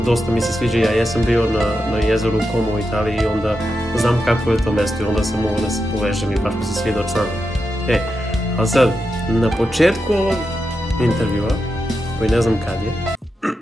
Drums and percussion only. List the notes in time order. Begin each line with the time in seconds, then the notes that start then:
0.04 hi-hat pedal, open hi-hat
0.44 hi-hat pedal, open hi-hat, tambourine
0.84 snare, hi-hat pedal, open hi-hat, tambourine
1.23 kick, hi-hat pedal, open hi-hat
1.62 kick, hi-hat pedal, open hi-hat, tambourine
2.02 kick, hi-hat pedal, open hi-hat, tambourine
2.42 snare, hi-hat pedal, open hi-hat, tambourine
2.81 hi-hat pedal, open hi-hat, tambourine
3.20 kick, hi-hat pedal, open hi-hat, tambourine
3.60 hi-hat pedal, open hi-hat, tambourine
3.80 open hi-hat
3.99 snare, hi-hat pedal, open hi-hat, tambourine
4.19 hi-hat pedal
4.38 hi-hat pedal, open hi-hat, tambourine
4.59 kick
4.78 hi-hat pedal, open hi-hat, tambourine
5.18 kick, hi-hat pedal, open hi-hat, tambourine
5.58 snare, hi-hat pedal, open hi-hat, tambourine
5.96 hi-hat pedal, open hi-hat, tambourine
6.36 kick, hi-hat pedal, open hi-hat
6.76 hi-hat pedal, open hi-hat, tambourine
7.15 snare, hi-hat pedal, open hi-hat, tambourine
7.55 kick, hi-hat pedal, open hi-hat
7.95 kick, hi-hat pedal, open hi-hat, tambourine
8.34 kick, hi-hat pedal, open hi-hat, tambourine
8.74 snare, hi-hat pedal, open hi-hat, tambourine
9.12 hi-hat pedal, open hi-hat, tambourine
9.52 kick, hi-hat pedal, open hi-hat
9.92 hi-hat pedal, open hi-hat, tambourine
10.12 open hi-hat
10.31 snare, hi-hat pedal, open hi-hat, tambourine
10.51 hi-hat pedal
10.71 hi-hat pedal, open hi-hat, tambourine
10.90 kick
11.11 hi-hat pedal, open hi-hat, tambourine
11.50 kick, hi-hat pedal, open hi-hat, tambourine
11.89 snare, hi-hat pedal, open hi-hat, tambourine
12.29 kick, hi-hat pedal, open hi-hat, tambourine
12.68 hi-hat pedal, open hi-hat, tambourine
13.08 hi-hat pedal, open hi-hat, tambourine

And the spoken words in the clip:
dosta mi se sviđa. Ja jesam bio na, na jezeru Como u Italiji i onda znam kako je to mesto i onda sam mogao da se povežem i baš mi se svidao članak. E, ali sad, na početku ovog intervjua, koji ne znam kad je,